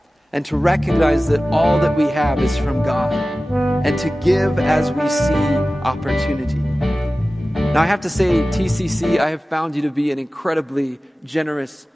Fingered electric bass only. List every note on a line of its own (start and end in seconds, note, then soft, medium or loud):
0.52 0.85 D2 medium
0.90 1.22 B1 medium
1.27 1.59 A1 medium
1.64 1.84 D2 medium
2.24 2.36 C#2 loud
2.37 2.70 B1 medium
2.75 3.08 A1 medium
3.49 3.82 G1 medium
3.86 4.19 F#1 medium
4.23 4.56 G1 loud
4.60 4.80 G1 medium
5.20 5.32 B1 medium
5.34 5.67 G1 medium
5.71 6.04 F#1 medium
6.08 6.28 C#2 medium
6.44 6.77 D2 loud
6.81 7.14 B1 medium
7.18 7.51 A1 medium
7.55 7.76 D2 medium
8.15 8.28 C#2 loud
8.30 8.63 B1 loud
8.67 9.00 A1 medium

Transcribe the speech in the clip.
and to recognize that all that we have is from God and to give as we see opportunity. Now, I have to say, TCC, I have found you to be an incredibly generous